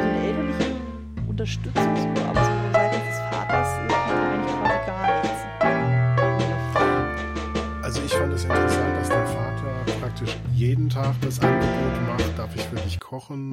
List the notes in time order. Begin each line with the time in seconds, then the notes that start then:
Already playing: F3 A3 D4 F4 G4 A4 C5
0.01 D2, brush sweep, kick
0.59 snare, hi-hat pedal
1.17 A1, brush sweep, kick
1.75 A1 E3 A3 D4 G4, snare, hi-hat pedal
1.96 snare
2.16 snare
2.34 A#1 F4 D5, brush sweep, kick, crash
2.38 G#4
2.74 G#4 E5
2.91 snare, hi-hat pedal
3.31 snare
3.49 F1 G#4 F5, brush sweep, kick
3.53 D5
3.89 D5 A#5, snare, ride
3.93 F5
4.07 D3 G#3 C4 F4, hi-hat pedal
4.47 snare
4.65 A1 A5, brush sweep, kick
4.69 C#5 E5
5.04 C#5 G5
5.08 A#4
5.23 snare, hi-hat pedal
5.61 E3 G3 A#3 C#4 E5
5.65 G4 C#5
5.80 E1, brush sweep, kick
6.17 C#5
6.22 E4 G4
6.38 snare, hi-hat pedal
6.76 D3 D5, snare
6.80 G3 C4 F4 G4 A4
6.97 D2, brush sweep, kick
7.17 snare
7.35 snare
7.55 snare, hi-hat pedal
7.94 snare
8.11 F2 A4 C5, brush sweep, kick
8.15 F4
8.50 D3 G3 C4 F4 A4 D5
8.70 snare, hi-hat pedal
9.10 A#1 E4 G4 C#5
9.29 A1, brush sweep, kick
9.87 snare, hi-hat pedal
10.27 snare
10.45 E1, brush sweep, kick
11.03 hi-hat pedal, mid tom
11.22 mid tom
11.42 F3 A#3 E4 G4, mid tom
11.60 D2, brush sweep, kick, snare, crash
11.79 C2
11.99 A1
12.18 E2, kick, snare, hi-hat pedal
12.58 snare
12.76 F2, brush sweep, kick, snare